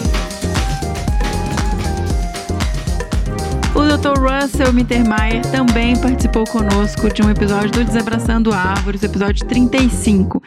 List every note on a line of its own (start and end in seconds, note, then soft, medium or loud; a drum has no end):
0.04 0.12 D#3 loud
0.04 0.14 F3 medium
0.04 0.14 G#3 medium
0.04 0.14 D#4 medium
0.04 0.15 G4 medium
0.04 0.58 D#5 loud
0.04 kick loud
0.04 closed hi-hat medium
0.04 shaker medium
0.18 0.22 F3 loud
0.18 closed hi-hat soft
0.18 shaker soft
0.30 0.40 G3 loud
0.30 open hi-hat loud
0.30 shaker medium
0.43 0.54 F2 loud
0.43 0.53 F3 medium
0.43 0.50 G#3 medium
0.43 0.53 G#3 medium
0.43 0.53 D#4 medium
0.43 0.53 G4 medium
0.43 closed hi-hat soft
0.43 shaker soft
0.56 0.63 C4 medium
0.56 0.83 G5 loud
0.56 kick loud
0.56 clap loud
0.56 closed hi-hat medium
0.56 shaker soft
0.69 0.75 D#3 medium
0.69 closed hi-hat soft
0.69 low conga medium
0.69 shaker soft
0.81 0.93 D#2 medium
0.81 0.91 F3 medium
0.81 0.88 F3 medium
0.81 0.91 G#3 medium
0.81 0.91 D#4 medium
0.81 0.91 G4 loud
0.81 1.08 F5 loud
0.81 open hi-hat loud
0.81 shaker medium
0.95 1.01 G3 loud
0.95 closed hi-hat medium
0.95 shaker soft
1.07 1.14 G#3 loud
1.07 1.87 G#5 loud
1.07 kick loud
1.07 closed hi-hat medium
1.07 shaker soft
1.20 1.56 F3 loud
1.20 1.56 G3 loud
1.20 1.56 G#3 medium
1.20 1.24 C4 loud
1.20 1.56 D#4 medium
1.20 cross-stick medium
1.20 closed hi-hat soft
1.20 low conga medium
1.20 shaker soft
1.33 1.44 F1 loud
1.33 1.43 D#3 loud
1.33 open hi-hat loud
1.33 shaker loud
1.46 1.56 C4 medium
1.46 closed hi-hat medium
1.46 low conga medium
1.46 shaker soft
1.58 2.07 F3 medium
1.58 1.65 G3 medium
1.58 2.07 G#3 medium
1.58 2.07 D#4 medium
1.58 2.07 G4 loud
1.58 kick loud
1.58 clap loud
1.58 closed hi-hat medium
1.58 shaker soft
1.72 1.83 F2 medium
1.72 1.78 G#3 medium
1.72 closed hi-hat soft
1.72 high conga medium
1.72 shaker soft
1.84 1.96 D#2 loud
1.84 1.91 G3 medium
1.84 2.12 G5 loud
1.84 open hi-hat loud
1.84 shaker medium
1.97 2.08 F2 loud
1.97 2.04 D#3 loud
1.97 closed hi-hat medium
1.97 shaker soft
2.09 2.17 D#3 loud
2.09 2.19 F3 medium
2.09 2.19 G#3 medium
2.09 2.20 D#4 medium
2.09 2.20 G4 medium
2.09 2.62 F5 loud
2.09 kick loud
2.09 closed hi-hat medium
2.09 shaker medium
2.23 2.27 F3 loud
2.23 closed hi-hat soft
2.23 shaker soft
2.35 2.46 G3 loud
2.35 open hi-hat loud
2.35 shaker medium
2.48 2.60 F2 loud
2.48 2.58 F3 medium
2.48 2.58 G#3 medium
2.48 2.55 G#3 medium
2.48 2.58 D#4 medium
2.48 2.58 G4 medium
2.48 closed hi-hat medium
2.48 shaker soft
2.61 2.68 C4 medium
2.61 3.35 D#5 medium
2.61 kick loud
2.61 clap loud
2.61 open hi-hat medium
2.61 shaker medium
2.74 2.81 D#3 medium
2.74 closed hi-hat soft
2.74 low conga medium
2.74 shaker soft
2.87 2.98 D#2 medium
2.87 2.96 F3 medium
2.87 2.94 F3 medium
2.87 2.96 G#3 medium
2.87 2.97 D#4 medium
2.87 2.97 G4 loud
2.87 kick medium
2.87 open hi-hat loud
2.87 shaker medium
2.99 3.06 G3 loud
2.99 cross-stick medium
2.99 closed hi-hat medium
2.99 shaker soft
3.12 3.24 F1 loud
3.12 3.19 G#3 loud
3.12 kick loud
3.12 clap medium
3.12 closed hi-hat medium
3.12 shaker medium
3.25 3.37 G#2 medium
3.25 3.61 F3 loud
3.25 3.61 G#3 medium
3.25 3.30 C4 loud
3.25 3.61 D#4 medium
3.25 3.61 G4 loud
3.25 closed hi-hat soft
3.25 low conga medium
3.25 shaker soft
3.39 3.50 D#2 medium
3.39 3.48 D#3 loud
3.39 open hi-hat loud
3.39 shaker medium
3.51 3.73 C2 loud
3.51 3.61 C4 medium
3.51 closed hi-hat medium
3.51 low conga medium
3.51 shaker soft
3.63 4.12 F3 medium
3.63 3.70 G3 medium
3.63 4.12 G#3 medium
3.63 4.12 D#4 medium
3.63 4.12 G4 loud
3.63 kick loud
3.63 clap loud
3.63 closed hi-hat medium
3.63 shaker medium
3.77 3.88 F2 loud
3.77 3.83 G#3 medium
3.77 closed hi-hat soft
3.77 high conga medium
3.77 shaker soft
3.90 4.01 F2 medium
3.90 3.96 G3 medium
3.90 cross-stick medium
3.90 open hi-hat loud
3.90 shaker medium
4.02 4.09 D#3 loud
4.02 closed hi-hat medium
4.02 shaker soft
4.14 4.24 D#3 medium
4.14 4.22 D#3 loud
4.14 4.25 C4 medium
4.14 4.25 C#4 medium
4.14 4.25 F4 medium
4.14 kick loud
4.14 closed hi-hat medium
4.14 shaker soft
4.28 4.32 F3 loud
4.28 closed hi-hat soft
4.28 shaker soft
4.40 4.51 G#3 loud
4.40 open hi-hat loud
4.40 shaker loud
4.53 4.65 C#2 loud
4.53 4.63 D#3 medium
4.53 4.63 C4 medium
4.53 4.60 C4 medium
4.53 4.63 C#4 medium
4.53 4.63 F4 medium
4.53 closed hi-hat medium
4.53 shaker soft
4.66 4.73 C#4 medium
4.66 kick loud
4.66 clap loud
4.66 closed hi-hat medium
4.66 shaker medium
4.79 4.86 D#3 medium
4.79 closed hi-hat soft
4.79 low conga medium
4.79 shaker soft
4.91 5.03 G#1 medium
4.91 5.01 D#3 medium
4.91 4.99 F3 medium
4.91 5.01 C4 medium
4.91 5.02 C#4 medium
4.91 5.02 F4 loud
4.91 5.65 F5 loud
4.91 open hi-hat loud
4.91 shaker medium
5.05 5.11 G#3 loud
5.05 closed hi-hat medium
5.05 shaker soft
5.17 5.24 C4 loud
5.17 kick loud
5.17 closed hi-hat medium
5.17 shaker medium
5.30 5.66 D#3 loud
5.30 5.66 C4 medium
5.30 5.66 C#4 medium
5.30 5.35 C#4 loud
5.30 5.66 F4 loud
5.30 cross-stick medium
5.30 closed hi-hat soft
5.30 low conga medium
5.30 shaker soft
5.43 5.55 C#3 loud
5.43 5.53 D#3 loud
5.43 open hi-hat loud
5.43 shaker loud
5.56 5.66 C#4 medium
5.56 closed hi-hat medium
5.56 low conga medium
5.56 shaker soft
5.68 6.17 D#3 medium
5.68 5.76 G#3 medium
5.68 6.17 C4 medium
5.68 6.17 C#4 medium
5.68 6.17 F4 loud
5.68 6.22 F5 loud
5.68 kick loud
5.68 clap loud
5.68 closed hi-hat medium
5.68 shaker medium
5.81 5.93 C#2 medium
5.81 5.89 C4 medium
5.81 closed hi-hat soft
5.81 high conga medium
5.81 shaker soft
5.94 6.06 G#1 loud
5.94 6.01 G#3 medium
5.94 open hi-hat loud
5.94 shaker medium
6.07 6.19 C#2 loud
6.07 6.14 D#3 loud
6.07 closed hi-hat medium
6.07 shaker soft
6.20 6.30 D#3 medium
6.20 6.27 D#3 loud
6.20 6.30 A#3 medium
6.20 6.30 C4 medium
6.20 6.30 G4 loud
6.20 7.74 D#5 loud
6.20 kick loud
6.20 closed hi-hat medium
6.20 shaker medium
6.33 6.37 G3 loud
6.33 closed hi-hat soft
6.33 shaker soft
6.46 6.56 A#3 loud
6.46 open hi-hat loud
6.46 shaker medium
6.58 6.70 C2 loud
6.58 6.68 D#3 medium
6.58 6.68 A#3 medium
6.58 6.68 C4 medium
6.58 6.65 C4 medium
6.58 6.68 G4 medium
6.58 closed hi-hat medium
6.58 shaker soft
6.71 6.78 D#4 medium
6.71 kick loud
6.71 clap loud
6.71 open hi-hat medium
6.71 shaker medium
6.84 6.91 D#3 medium
6.84 closed hi-hat soft
6.84 low conga medium
6.84 shaker soft
6.96 7.08 A#1 medium
6.96 7.06 D#3 medium
6.96 7.04 G3 medium
6.96 7.06 A#3 medium
6.96 7.07 C4 medium
6.96 7.07 G4 loud
6.96 kick medium
6.96 open hi-hat loud
6.96 high conga medium
6.96 shaker medium
7.10 7.17 A#3 loud
7.10 cross-stick medium
7.10 closed hi-hat medium
7.10 shaker soft
7.23 7.34 C3 loud
7.23 7.29 C4 loud
7.23 kick loud
7.23 clap medium
7.23 closed hi-hat medium
7.23 shaker medium
7.35 7.47 D#2 medium
7.35 7.58 D#3 loud
7.35 7.59 A#3 medium
7.35 7.59 C4 medium
7.35 7.40 D#4 loud
7.35 7.59 G4 loud
7.35 closed hi-hat soft
7.35 low conga medium
7.35 shaker soft
7.48 7.58 D#3 loud
7.48 open hi-hat loud
7.48 shaker loud
7.61 7.84 D#3 loud
7.61 7.84 A#3 medium
7.61 7.84 C4 medium
7.61 7.71 D#4 medium
7.61 7.84 G4 loud
7.61 closed hi-hat medium
7.61 low conga medium
7.61 shaker soft
7.74 7.81 A#3 medium
7.74 kick loud
7.74 clap loud
7.74 closed hi-hat medium
7.74 shaker medium
7.86 7.98 C3 medium
7.86 8.02 D#3 medium
7.86 8.02 A#3 medium
7.86 8.02 C4 medium
7.86 7.94 C4 medium
7.86 8.02 G4 medium
7.86 closed hi-hat soft
7.86 high conga medium
7.86 shaker soft
7.99 8.06 A#3 medium
7.99 muted fingered electric bass stroke soft
7.99 cross-stick medium
7.99 open hi-hat loud
7.99 shaker medium
8.12 8.23 A#2 loud
8.12 8.22 D#3 medium
8.12 8.19 D#3 loud
8.12 8.22 A#3 medium
8.12 8.22 C4 medium
8.12 8.23 A#4 loud
8.12 closed hi-hat medium
8.12 shaker soft
8.25 8.32 D#3 loud
8.25 8.35 F3 medium
8.25 8.35 G#3 medium
8.25 8.35 D#4 medium
8.25 8.35 G4 medium
8.25 kick loud
8.38 8.42 F3 loud
8.51 8.61 G3 loud
8.51 open hi-hat loud
8.51 high conga medium
8.51 low conga loud
8.63 8.75 F2 medium
8.63 8.73 F3 medium
8.63 8.73 G#3 medium
8.63 8.71 G#3 medium
8.63 8.73 D#4 medium
8.63 8.73 G4 medium
8.77 8.83 C4 medium
8.77 kick loud
8.77 clap loud
8.90 8.96 D#3 medium
9.01 9.13 D#2 medium
9.01 9.11 F3 medium
9.01 9.09 F3 medium
9.01 9.12 G#3 medium
9.01 9.12 D#4 medium
9.01 9.12 G4 medium
9.01 open hi-hat loud
9.15 9.22 G3 loud
9.15 high conga medium
9.28 9.35 G#3 loud
9.28 kick loud
9.40 9.76 F3 loud
9.40 9.76 G#3 medium
9.40 9.45 C4 loud
9.40 9.76 D#4 medium
9.40 9.77 G4 loud
9.40 cross-stick medium
9.53 9.65 F1 medium
9.53 9.63 D#3 loud
9.53 open hi-hat loud
9.53 low conga medium
9.66 9.76 C4 medium
9.79 10.27 F3 medium
9.79 9.86 G3 medium
9.79 10.28 G#3 medium
9.79 10.28 D#4 medium
9.79 10.28 G4 loud
9.79 kick loud
9.79 clap loud
9.92 10.03 F2 medium
9.92 9.99 G#3 medium
9.92 high conga loud
10.05 10.16 D#2 medium
10.05 10.12 G3 medium
10.05 open hi-hat loud
10.18 10.29 F2 medium
10.18 10.24 D#3 loud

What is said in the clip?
O Dr. Russell Mittermeier também participou conosco de um episódio do Desabraçando Árvores, episódio 35.